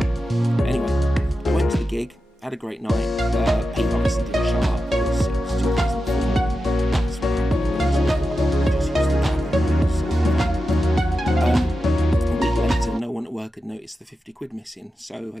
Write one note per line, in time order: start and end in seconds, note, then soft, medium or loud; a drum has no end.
0.00 0.17 A#1 medium
0.00 1.70 F3 medium
0.00 0.33 A#3 medium
0.00 0.56 A#3 medium
0.00 1.70 C#4 medium
0.00 0.33 F4 medium
0.00 0.33 C#5 loud
0.00 finger snap loud
0.00 kick loud
0.00 shaker medium
0.16 closed hi-hat medium
0.16 shaker soft
0.30 0.74 A#2 loud
0.30 open hi-hat medium
0.30 shaker soft
0.45 closed hi-hat medium
0.45 shaker medium
0.59 1.26 G#3 medium
0.59 1.73 G#3 medium
0.59 1.26 F4 medium
0.59 1.26 C#5 loud
0.59 kick loud
0.59 shaker medium
0.73 closed hi-hat medium
0.73 shaker medium
0.88 1.32 C#2 medium
0.88 open hi-hat medium
0.88 shaker medium
1.02 closed hi-hat medium
1.02 shaker medium
1.16 finger snap loud
1.16 kick loud
1.16 shaker medium
1.31 closed hi-hat medium
1.31 shaker medium
1.45 1.68 C#2 loud
1.45 1.56 G#3 medium
1.45 1.57 F4 medium
1.45 1.57 C5 loud
1.45 open hi-hat medium
1.45 shaker soft
1.60 1.74 G#3 medium
1.60 1.74 F4 medium
1.60 1.74 A#4 loud
1.60 closed hi-hat medium
1.60 shaker medium
1.74 kick loud
1.74 snare medium
2.89 5.18 F3 medium
2.89 3.23 A#3 medium
2.89 7.47 A#3 medium
2.89 7.47 C#4 medium
2.89 3.23 F4 medium
2.89 3.23 C#5 loud
2.89 kick loud
2.89 crash loud
2.89 tambourine soft
2.89 shaker medium
3.04 closed hi-hat medium
3.04 shaker medium
3.18 3.63 A#1 loud
3.18 3.48 F5 loud
3.18 open hi-hat medium
3.18 tambourine medium
3.18 shaker medium
3.33 3.66 A#3 medium
3.33 3.66 F4 medium
3.33 3.67 C#5 medium
3.33 closed hi-hat medium
3.33 shaker medium
3.47 4.01 D#5 medium
3.47 kick loud
3.47 snare medium
3.47 clap loud
3.47 tambourine medium
3.47 shaker medium
3.62 closed hi-hat medium
3.62 shaker medium
3.76 3.87 A#1 medium
3.76 4.21 A#3 medium
3.76 4.21 F4 medium
3.76 4.21 C#5 medium
3.76 open hi-hat medium
3.76 tambourine medium
3.76 shaker soft
3.91 4.24 A#1 medium
3.91 closed hi-hat medium
3.91 shaker medium
4.05 4.35 C#5 medium
4.05 kick loud
4.05 tambourine soft
4.05 shaker medium
4.19 closed hi-hat soft
4.19 shaker medium
4.34 4.78 A#1 medium
4.34 4.79 A#3 medium
4.34 4.79 F4 medium
4.34 4.79 C#5 medium
4.34 4.93 D#5 loud
4.34 open hi-hat medium
4.34 tambourine soft
4.34 shaker soft
4.48 closed hi-hat medium
4.48 shaker medium
4.63 kick loud
4.63 snare medium
4.63 clap loud
4.63 tambourine medium
4.63 shaker medium
4.77 closed hi-hat medium
4.77 shaker soft
4.91 5.03 A#1 loud
4.91 5.14 A#3 medium
4.91 5.14 F4 medium
4.91 5.74 C#5 loud
4.91 5.14 C#5 medium
4.91 open hi-hat medium
4.91 shaker soft
5.06 5.39 A#1 medium
5.06 closed hi-hat medium
5.06 shaker medium
5.20 7.49 F#3 medium
5.20 5.54 A#3 medium
5.20 5.54 F#4 medium
5.20 5.54 C#5 medium
5.20 kick loud
5.20 tambourine soft
5.20 shaker medium
5.35 closed hi-hat medium
5.35 shaker medium
5.49 5.93 A#1 medium
5.49 open hi-hat medium
5.49 tambourine medium
5.49 shaker medium
5.63 5.97 A#3 medium
5.63 5.97 F#4 medium
5.63 5.97 A#4 medium
5.63 closed hi-hat medium
5.63 shaker medium
5.78 6.37 F5 loud
5.78 kick loud
5.78 snare medium
5.78 clap loud
5.78 tambourine medium
5.78 shaker medium
5.93 closed hi-hat medium
5.93 shaker medium
6.07 6.18 A#1 loud
6.07 6.51 A#3 medium
6.07 6.52 F#4 medium
6.07 6.52 C#5 medium
6.07 open hi-hat medium
6.07 tambourine medium
6.07 shaker soft
6.21 6.54 A#1 medium
6.21 closed hi-hat medium
6.21 shaker medium
6.36 6.89 F#5 loud
6.36 kick loud
6.36 tambourine soft
6.36 shaker medium
6.50 closed hi-hat medium
6.50 shaker soft
6.64 7.09 A#1 loud
6.64 7.09 A#3 medium
6.64 7.09 F#4 medium
6.64 7.09 C#5 medium
6.64 open hi-hat medium
6.64 tambourine soft
6.64 shaker soft
6.79 closed hi-hat medium
6.79 shaker medium
6.93 kick loud
6.93 snare medium
6.93 clap loud
6.93 tambourine medium
6.93 shaker medium
7.08 closed hi-hat soft
7.08 shaker medium
7.22 7.33 A#1 loud
7.22 7.45 A#3 medium
7.22 7.45 F#4 medium
7.22 7.45 C#5 loud
7.22 open hi-hat medium
7.22 tambourine soft
7.22 shaker soft
7.37 7.70 A#1 medium
7.37 closed hi-hat medium
7.37 shaker medium
7.51 9.51 C#3 medium
7.51 7.85 F3 medium
7.51 13.00 C#4 medium
7.51 9.51 D#4 medium
7.51 7.85 D#4 medium
7.51 13.00 F4 medium
7.51 9.51 G#4 medium
7.51 7.85 C#5 loud
7.51 kick loud
7.51 tambourine soft
7.51 shaker medium
7.65 closed hi-hat medium
7.65 shaker medium
7.80 8.24 C#2 medium
7.80 8.07 F5 medium
7.80 open hi-hat medium
7.80 tambourine medium
7.80 shaker medium
7.94 8.28 F3 medium
7.94 8.28 D#4 medium
7.94 8.28 C#5 medium
7.94 closed hi-hat medium
7.94 shaker medium
8.09 8.63 D#5 medium
8.09 kick loud
8.09 snare medium
8.09 clap loud
8.09 tambourine medium
8.09 shaker medium
8.23 closed hi-hat medium
8.23 shaker medium
8.38 8.49 C#2 medium
8.38 8.82 F3 medium
8.38 8.82 D#4 medium
8.38 8.83 C#5 medium
8.38 open hi-hat medium
8.38 tambourine medium
8.38 shaker medium
8.52 8.85 C#2 medium
8.52 closed hi-hat medium
8.52 shaker medium
8.66 8.93 C#5 medium
8.66 kick loud
8.66 tambourine soft
8.66 shaker medium
8.81 closed hi-hat medium
8.81 shaker medium
8.95 9.40 C#2 loud
8.95 9.40 F3 medium
8.95 9.40 D#4 medium
8.95 9.40 A#4 medium
8.95 9.55 D#5 loud
8.95 open hi-hat medium
8.95 tambourine soft
8.95 shaker soft
9.10 closed hi-hat medium
9.10 shaker medium
9.24 kick loud
9.24 snare medium
9.24 clap loud
9.24 tambourine medium
9.24 shaker medium
9.39 closed hi-hat medium
9.39 shaker medium
9.53 9.64 D#2 loud
9.53 12.10 D#3 medium
9.53 10.11 F#3 medium
9.53 13.00 A#3 medium
9.53 10.11 D#4 medium
9.53 12.10 F#4 medium
9.53 10.36 C#5 loud
9.53 10.11 C#5 medium
9.53 open hi-hat medium
9.53 tambourine soft
9.53 shaker soft
9.67 10.01 D#2 medium
9.67 closed hi-hat medium
9.67 shaker medium
9.82 kick loud
9.82 tambourine soft
9.82 shaker medium
9.96 closed hi-hat medium
9.96 shaker medium
10.11 10.55 D#2 medium
10.11 open hi-hat medium
10.11 tambourine medium
10.11 shaker medium
10.25 10.59 F#3 medium
10.25 10.59 D#4 medium
10.25 10.59 C#5 medium
10.25 closed hi-hat medium
10.25 shaker medium
10.39 10.99 F5 loud
10.39 kick loud
10.39 snare medium
10.39 clap loud
10.39 tambourine medium
10.39 shaker medium
10.54 closed hi-hat medium
10.54 shaker medium
10.68 10.80 D#2 loud
10.68 11.13 F#3 medium
10.68 11.13 D#4 medium
10.68 11.13 C#5 medium
10.68 open hi-hat medium
10.68 tambourine medium
10.68 shaker soft
10.83 11.16 D#2 medium
10.83 closed hi-hat medium
10.83 shaker medium
10.97 11.17 F#5 loud
10.97 kick loud
10.97 tambourine soft
10.97 shaker medium
11.12 closed hi-hat medium
11.12 shaker medium
11.19 11.28 G#5 medium
11.26 11.70 D#2 medium
11.26 11.71 F#3 medium
11.26 11.71 D#4 medium
11.26 11.71 C5 medium
11.26 11.37 F#5 medium
11.26 open hi-hat medium
11.26 tambourine soft
11.26 shaker soft
11.37 11.46 F5 medium
11.37 closed hi-hat medium
11.37 shaker medium
11.46 11.55 F#5 medium
11.55 kick loud
11.55 snare medium
11.55 clap loud
11.55 tambourine medium
11.55 shaker medium
11.70 closed hi-hat soft
11.70 shaker soft
11.84 11.95 D#2 loud
11.84 12.06 F#3 medium
11.84 12.06 D#4 medium
11.84 12.06 C#5 loud
11.84 open hi-hat medium
11.84 shaker soft
11.98 12.32 D#2 medium
11.98 closed hi-hat medium
11.98 shaker medium
12.13 12.46 A#3 medium
12.13 12.46 F4 medium
12.13 12.46 C#5 loud
12.13 kick loud
12.13 tambourine soft
12.13 shaker medium
12.27 closed hi-hat medium
12.27 shaker medium
12.41 12.86 A#1 loud
12.41 12.55 A#5 loud
12.41 open hi-hat medium
12.41 tambourine medium
12.41 shaker medium
12.56 12.89 A#3 medium
12.56 12.89 F4 medium
12.56 12.90 C#5 medium
12.56 closed hi-hat medium
12.56 shaker medium
12.70 13.00 A#5 loud
12.70 kick loud
12.70 snare medium
12.70 clap loud
12.70 tambourine medium
12.70 shaker medium
12.85 closed hi-hat medium
12.85 shaker medium